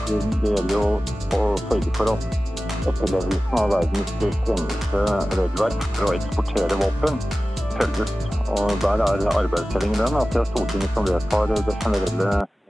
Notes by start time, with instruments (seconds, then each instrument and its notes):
Already playing: detuned saw bass A1, analog synth pad A3 E4 A4 C5, kora D4 E4 A4, bansuri D5
0.07 kora A3, open hi-hat, shaker
0.20 mid tom, shaker
0.32 detuned saw bass A1, analog synth pad F3 C4 G4 A4, kora A3, kick, shaker
0.45 detuned saw bass A1, shaker
0.57 kora D4, open hi-hat, shaker
0.70 kora A3, clap, shaker
0.82 kora D4, kick, shaker
0.95 detuned saw bass C2
1.07 kora A3, mid tom, open hi-hat, shaker
1.20 detuned saw bass G1, shaker
1.32 kora A4, kick, clap, shaker
1.57 kora E4, mid tom, open hi-hat, shaker
1.70 detuned saw bass A1, kora A3, shaker
1.82 kora A3, kick, shaker
1.95 clap
2.07 kora A3, mid tom, open hi-hat, shaker
2.20 bansuri E5, shaker
2.32 detuned saw bass A1, kora A3, kick, shaker
2.45 detuned saw bass A1, shaker
2.57 kora D4, bansuri E5, open hi-hat, shaker
2.70 kora A3, clap, shaker
2.82 kora D4, kick, shaker
2.95 detuned saw bass C2, shaker
3.07 kora A3, mid tom, open hi-hat, shaker
3.20 detuned saw bass G1, shaker
3.32 kora A4, kick, clap, shaker
3.45 bansuri G5 A5
3.57 kora D4, kick, mid tom, open hi-hat, shaker
3.70 detuned saw bass A1, shaker
3.82 kora A3, kick, shaker
3.96 clap, shaker
4.07 kora A3, open hi-hat, shaker
4.20 kora E3, mid tom, shaker
4.32 detuned saw bass A1, analog synth pad G3 D4 C5, kora A3, kick, shaker
4.45 detuned saw bass A1, shaker
4.57 kora D4, open hi-hat, shaker
4.70 kora A3, clap, shaker
4.82 kora D4, kick, clap, shaker
4.95 detuned saw bass C2
5.07 kora A3, mid tom, open hi-hat, shaker
5.20 detuned saw bass G1, shaker
5.32 kora A4, kick, clap, shaker
5.57 kora E4, mid tom, open hi-hat, shaker
5.70 detuned saw bass A1, kora A3, shaker
5.82 kick, clap, shaker
5.95 clap
6.07 kora A3, mid tom, open hi-hat, shaker
6.21 bansuri E5, shaker
6.32 detuned saw bass A1, kora A3, analog synth pad G4, kick, shaker
6.45 detuned saw bass A1, shaker
6.57 kora D4, bansuri E5, open hi-hat, shaker
6.70 kora A3, clap, shaker
6.82 kora D4, kick, clap, shaker
6.95 detuned saw bass C2
7.07 kora A3, mid tom, open hi-hat, shaker
7.20 detuned saw bass G1, shaker
7.32 kora A4, kick, clap, shaker
7.57 kora E4, bansuri E5, kick, mid tom, open hi-hat, shaker
7.61 bansuri D5
7.70 detuned saw bass A1, kora A3, shaker
7.82 kora A3, kick, clap, shaker
7.95 clap
8.07 kora A3, open hi-hat, shaker
8.20 mid tom, shaker
8.32 detuned saw bass A1, analog synth pad D3 F3 A3 E4, kora A3, kick, shaker
8.45 detuned saw bass A1, shaker
8.57 kora D4, open hi-hat, shaker
8.70 kora A3, clap, shaker
8.82 kora D4, kick, clap, shaker
8.95 detuned saw bass C2
9.07 kora A3, mid tom, open hi-hat, shaker
9.20 detuned saw bass G1, shaker
9.32 kora A4, kick, clap, shaker
9.57 kora E4, mid tom, open hi-hat, shaker
9.70 detuned saw bass A1, kora A3, shaker
9.82 kora A3, kick, clap, shaker
9.95 clap
10.07 kora A3, mid tom, open hi-hat, shaker
10.20 bansuri E5, shaker
10.32 detuned saw bass A1, kora A3, kick, shaker
10.45 detuned saw bass A1, shaker
10.57 kora D4, bansuri E5, open hi-hat, shaker
10.70 kora A3, clap, shaker
10.82 kora D4, kick, clap, shaker
10.95 detuned saw bass C2, shaker
11.07 kora A3, kick, mid tom, open hi-hat, shaker
11.20 detuned saw bass G1, shaker
11.32 kora A4, kick, clap, shaker
11.45 detuned saw bass E1, bansuri G5
11.56 kora E4, kick, mid tom, open hi-hat, shaker
11.70 kora A3, shaker
11.82 kora A3, kick, clap, shaker
11.95 clap
12.07 detuned saw bass A2, kora A3, open hi-hat, shaker
12.20 mid tom, shaker
12.32 detuned saw bass A1, kora A3, analog synth pad E4 B4 C5, kick, shaker